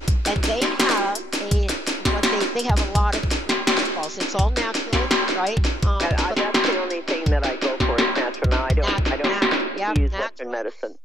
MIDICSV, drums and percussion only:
0, 0, Header, 1, 2, 480
1, 0, Start_track
1, 0, Tempo, 359281
1, 103, Time_signature, 4, 2, 24, 8
1, 14466, End_track
2, 0, Start_track
2, 0, Title_t, "Drums"
2, 102, Note_on_c, 9, 42, 78
2, 104, Note_on_c, 9, 36, 120
2, 236, Note_off_c, 9, 42, 0
2, 237, Note_off_c, 9, 36, 0
2, 345, Note_on_c, 9, 40, 54
2, 345, Note_on_c, 9, 42, 70
2, 479, Note_off_c, 9, 40, 0
2, 479, Note_off_c, 9, 42, 0
2, 480, Note_on_c, 9, 36, 64
2, 583, Note_on_c, 9, 40, 51
2, 583, Note_on_c, 9, 42, 79
2, 613, Note_off_c, 9, 36, 0
2, 717, Note_off_c, 9, 40, 0
2, 717, Note_off_c, 9, 42, 0
2, 823, Note_on_c, 9, 38, 61
2, 823, Note_on_c, 9, 42, 65
2, 956, Note_off_c, 9, 38, 0
2, 956, Note_off_c, 9, 42, 0
2, 1063, Note_on_c, 9, 38, 122
2, 1063, Note_on_c, 9, 42, 84
2, 1196, Note_off_c, 9, 38, 0
2, 1196, Note_off_c, 9, 42, 0
2, 1198, Note_on_c, 9, 40, 76
2, 1300, Note_on_c, 9, 42, 37
2, 1331, Note_off_c, 9, 40, 0
2, 1434, Note_off_c, 9, 42, 0
2, 1540, Note_on_c, 9, 42, 84
2, 1674, Note_off_c, 9, 42, 0
2, 1781, Note_on_c, 9, 40, 51
2, 1781, Note_on_c, 9, 42, 65
2, 1915, Note_off_c, 9, 40, 0
2, 1915, Note_off_c, 9, 42, 0
2, 2022, Note_on_c, 9, 42, 79
2, 2023, Note_on_c, 9, 36, 123
2, 2155, Note_off_c, 9, 42, 0
2, 2156, Note_off_c, 9, 36, 0
2, 2262, Note_on_c, 9, 40, 51
2, 2262, Note_on_c, 9, 42, 65
2, 2395, Note_off_c, 9, 40, 0
2, 2395, Note_off_c, 9, 42, 0
2, 2503, Note_on_c, 9, 40, 52
2, 2503, Note_on_c, 9, 42, 80
2, 2637, Note_off_c, 9, 40, 0
2, 2637, Note_off_c, 9, 42, 0
2, 2742, Note_on_c, 9, 38, 63
2, 2742, Note_on_c, 9, 42, 60
2, 2743, Note_on_c, 9, 36, 62
2, 2876, Note_off_c, 9, 38, 0
2, 2876, Note_off_c, 9, 42, 0
2, 2877, Note_off_c, 9, 36, 0
2, 2982, Note_on_c, 9, 38, 121
2, 2982, Note_on_c, 9, 42, 77
2, 3116, Note_off_c, 9, 38, 0
2, 3116, Note_off_c, 9, 42, 0
2, 3224, Note_on_c, 9, 40, 51
2, 3224, Note_on_c, 9, 42, 37
2, 3357, Note_off_c, 9, 40, 0
2, 3357, Note_off_c, 9, 42, 0
2, 3463, Note_on_c, 9, 42, 83
2, 3597, Note_off_c, 9, 42, 0
2, 3601, Note_on_c, 9, 36, 112
2, 3705, Note_on_c, 9, 40, 49
2, 3705, Note_on_c, 9, 42, 66
2, 3734, Note_off_c, 9, 36, 0
2, 3839, Note_off_c, 9, 40, 0
2, 3839, Note_off_c, 9, 42, 0
2, 3944, Note_on_c, 9, 36, 120
2, 3946, Note_on_c, 9, 42, 76
2, 4077, Note_off_c, 9, 36, 0
2, 4079, Note_off_c, 9, 42, 0
2, 4185, Note_on_c, 9, 40, 52
2, 4185, Note_on_c, 9, 42, 64
2, 4319, Note_off_c, 9, 40, 0
2, 4319, Note_off_c, 9, 42, 0
2, 4321, Note_on_c, 9, 36, 66
2, 4426, Note_on_c, 9, 40, 49
2, 4426, Note_on_c, 9, 42, 78
2, 4454, Note_off_c, 9, 36, 0
2, 4559, Note_off_c, 9, 40, 0
2, 4559, Note_off_c, 9, 42, 0
2, 4664, Note_on_c, 9, 38, 62
2, 4664, Note_on_c, 9, 42, 60
2, 4798, Note_off_c, 9, 38, 0
2, 4798, Note_off_c, 9, 42, 0
2, 4906, Note_on_c, 9, 38, 123
2, 4906, Note_on_c, 9, 42, 77
2, 5039, Note_off_c, 9, 38, 0
2, 5039, Note_off_c, 9, 42, 0
2, 5043, Note_on_c, 9, 40, 72
2, 5147, Note_on_c, 9, 42, 36
2, 5177, Note_off_c, 9, 40, 0
2, 5281, Note_off_c, 9, 42, 0
2, 5386, Note_on_c, 9, 42, 76
2, 5520, Note_off_c, 9, 42, 0
2, 5624, Note_on_c, 9, 40, 48
2, 5624, Note_on_c, 9, 42, 62
2, 5758, Note_off_c, 9, 40, 0
2, 5758, Note_off_c, 9, 42, 0
2, 5863, Note_on_c, 9, 36, 117
2, 5863, Note_on_c, 9, 42, 74
2, 5996, Note_off_c, 9, 36, 0
2, 5997, Note_off_c, 9, 42, 0
2, 6104, Note_on_c, 9, 40, 51
2, 6104, Note_on_c, 9, 42, 64
2, 6238, Note_off_c, 9, 40, 0
2, 6238, Note_off_c, 9, 42, 0
2, 6345, Note_on_c, 9, 40, 49
2, 6345, Note_on_c, 9, 42, 73
2, 6478, Note_off_c, 9, 40, 0
2, 6478, Note_off_c, 9, 42, 0
2, 6582, Note_on_c, 9, 36, 59
2, 6583, Note_on_c, 9, 38, 61
2, 6583, Note_on_c, 9, 42, 59
2, 6716, Note_off_c, 9, 36, 0
2, 6716, Note_off_c, 9, 38, 0
2, 6716, Note_off_c, 9, 42, 0
2, 6824, Note_on_c, 9, 38, 119
2, 6824, Note_on_c, 9, 42, 75
2, 6957, Note_off_c, 9, 38, 0
2, 6957, Note_off_c, 9, 42, 0
2, 7064, Note_on_c, 9, 40, 51
2, 7064, Note_on_c, 9, 42, 35
2, 7197, Note_off_c, 9, 40, 0
2, 7197, Note_off_c, 9, 42, 0
2, 7303, Note_on_c, 9, 42, 77
2, 7436, Note_off_c, 9, 42, 0
2, 7440, Note_on_c, 9, 36, 105
2, 7543, Note_on_c, 9, 40, 50
2, 7543, Note_on_c, 9, 42, 61
2, 7573, Note_off_c, 9, 36, 0
2, 7677, Note_off_c, 9, 40, 0
2, 7677, Note_off_c, 9, 42, 0
2, 7782, Note_on_c, 9, 42, 72
2, 7783, Note_on_c, 9, 36, 115
2, 7915, Note_off_c, 9, 42, 0
2, 7917, Note_off_c, 9, 36, 0
2, 8023, Note_on_c, 9, 40, 50
2, 8023, Note_on_c, 9, 42, 64
2, 8157, Note_off_c, 9, 40, 0
2, 8157, Note_off_c, 9, 42, 0
2, 8160, Note_on_c, 9, 36, 61
2, 8264, Note_on_c, 9, 40, 50
2, 8264, Note_on_c, 9, 42, 75
2, 8294, Note_off_c, 9, 36, 0
2, 8398, Note_off_c, 9, 40, 0
2, 8398, Note_off_c, 9, 42, 0
2, 8504, Note_on_c, 9, 38, 58
2, 8504, Note_on_c, 9, 42, 57
2, 8638, Note_off_c, 9, 38, 0
2, 8638, Note_off_c, 9, 42, 0
2, 8743, Note_on_c, 9, 38, 114
2, 8743, Note_on_c, 9, 42, 73
2, 8876, Note_off_c, 9, 38, 0
2, 8876, Note_off_c, 9, 42, 0
2, 8879, Note_on_c, 9, 40, 78
2, 8984, Note_on_c, 9, 42, 36
2, 9012, Note_off_c, 9, 40, 0
2, 9118, Note_off_c, 9, 42, 0
2, 9224, Note_on_c, 9, 42, 75
2, 9357, Note_off_c, 9, 42, 0
2, 9465, Note_on_c, 9, 40, 50
2, 9465, Note_on_c, 9, 42, 60
2, 9598, Note_off_c, 9, 40, 0
2, 9598, Note_off_c, 9, 42, 0
2, 9704, Note_on_c, 9, 36, 113
2, 9705, Note_on_c, 9, 42, 75
2, 9837, Note_off_c, 9, 36, 0
2, 9839, Note_off_c, 9, 42, 0
2, 9944, Note_on_c, 9, 40, 54
2, 9944, Note_on_c, 9, 42, 63
2, 10077, Note_off_c, 9, 40, 0
2, 10077, Note_off_c, 9, 42, 0
2, 10184, Note_on_c, 9, 40, 54
2, 10184, Note_on_c, 9, 42, 73
2, 10318, Note_off_c, 9, 40, 0
2, 10318, Note_off_c, 9, 42, 0
2, 10423, Note_on_c, 9, 36, 56
2, 10424, Note_on_c, 9, 38, 56
2, 10424, Note_on_c, 9, 42, 58
2, 10557, Note_off_c, 9, 36, 0
2, 10557, Note_off_c, 9, 38, 0
2, 10557, Note_off_c, 9, 42, 0
2, 10665, Note_on_c, 9, 38, 113
2, 10665, Note_on_c, 9, 42, 74
2, 10799, Note_off_c, 9, 38, 0
2, 10799, Note_off_c, 9, 42, 0
2, 10905, Note_on_c, 9, 40, 53
2, 10905, Note_on_c, 9, 42, 36
2, 11039, Note_off_c, 9, 40, 0
2, 11039, Note_off_c, 9, 42, 0
2, 11143, Note_on_c, 9, 42, 76
2, 11276, Note_off_c, 9, 42, 0
2, 11280, Note_on_c, 9, 36, 102
2, 11384, Note_on_c, 9, 40, 51
2, 11384, Note_on_c, 9, 42, 64
2, 11414, Note_off_c, 9, 36, 0
2, 11518, Note_off_c, 9, 40, 0
2, 11518, Note_off_c, 9, 42, 0
2, 11623, Note_on_c, 9, 36, 113
2, 11623, Note_on_c, 9, 42, 77
2, 11757, Note_off_c, 9, 36, 0
2, 11757, Note_off_c, 9, 42, 0
2, 11865, Note_on_c, 9, 40, 56
2, 11865, Note_on_c, 9, 42, 66
2, 11999, Note_off_c, 9, 40, 0
2, 11999, Note_off_c, 9, 42, 0
2, 12000, Note_on_c, 9, 36, 60
2, 12105, Note_on_c, 9, 40, 55
2, 12105, Note_on_c, 9, 42, 78
2, 12134, Note_off_c, 9, 36, 0
2, 12239, Note_off_c, 9, 40, 0
2, 12239, Note_off_c, 9, 42, 0
2, 12345, Note_on_c, 9, 38, 58
2, 12345, Note_on_c, 9, 42, 62
2, 12479, Note_off_c, 9, 38, 0
2, 12479, Note_off_c, 9, 42, 0
2, 12584, Note_on_c, 9, 38, 111
2, 12584, Note_on_c, 9, 42, 78
2, 12718, Note_off_c, 9, 38, 0
2, 12718, Note_off_c, 9, 42, 0
2, 12720, Note_on_c, 9, 40, 80
2, 12824, Note_on_c, 9, 42, 37
2, 12853, Note_off_c, 9, 40, 0
2, 12957, Note_off_c, 9, 42, 0
2, 13062, Note_on_c, 9, 42, 77
2, 13196, Note_off_c, 9, 42, 0
2, 13303, Note_on_c, 9, 36, 113
2, 13436, Note_off_c, 9, 36, 0
2, 14466, End_track
0, 0, End_of_file